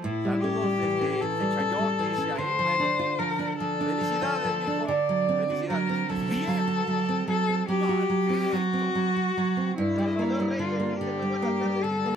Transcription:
0.01 A2 E4
0.25 G3
0.41 C#4 G4
0.62 G3
0.83 E3
1.01 C#4
1.20 E3 A4
1.40 G3
1.60 C#4
1.78 G3
1.99 E3
2.18 C#4
2.38 D3 C5
2.59 F3
2.80 D4
2.99 F4
3.19 F3 A#4
3.39 D4
3.58 F3 A4
3.81 D4
4.01 F3
4.22 F4
4.45 F3
4.67 D4
4.88 D3 D5
5.09 F#3
5.29 C4
5.50 F#4
5.70 F#3 A#4
5.89 C4
6.09 F#3 A4
6.28 C4
6.47 F#3
6.68 F#4
6.88 F#3
7.09 C4
7.28 F#3 A4
7.49 C4
7.68 F#3 G4
7.89 F#4
8.10 F#3
8.29 C4
8.53 F#3 F#4
8.73 C4
8.95 F#3
9.17 F#4
9.37 F#3
9.57 C4
9.77 G2 E4
9.98 G3
10.19 A#3
10.40 G3
10.59 D3 F4
10.80 A#3
10.99 D3 G4
11.22 G3
11.42 A#3
11.64 G3
11.84 D3 A4
12.06 A#3

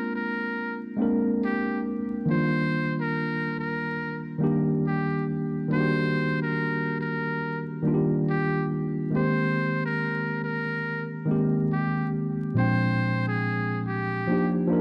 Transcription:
Already playing: G#3 A#3 C4 D4 F4 A#4
0.16 A#4
0.96 G#3 A#3 C4
1.00 D4 A#4
1.45 G4
2.25 D#3 F3 A#3
2.29 G3 D4 F4 C5
3.00 A#4
3.59 A#4
4.38 D#3 G3 A#3
4.43 D4 G4
4.87 G4
5.68 D#3 G3 A#3
5.73 D4 F#4 C5
5.80 G4
6.43 A#4
7.01 A#4
7.82 D#3 G3 A#3 D4
7.88 F4
7.94 G4
8.30 G4
9.10 D#3 G#3 A#3 C4
9.16 G4 C5
9.86 A#4
10.44 A#4
11.26 D#3 G#3 A#3 C4
11.31 G4
11.73 G4
12.54 A#2 F3 G#3 C4 C5
12.58 D4 G5
13.28 G#4
13.87 G4
14.27 F3 A#3 D4 D#4
14.32 G4
14.68 F3 A#3 D4 D#4
14.73 A#4

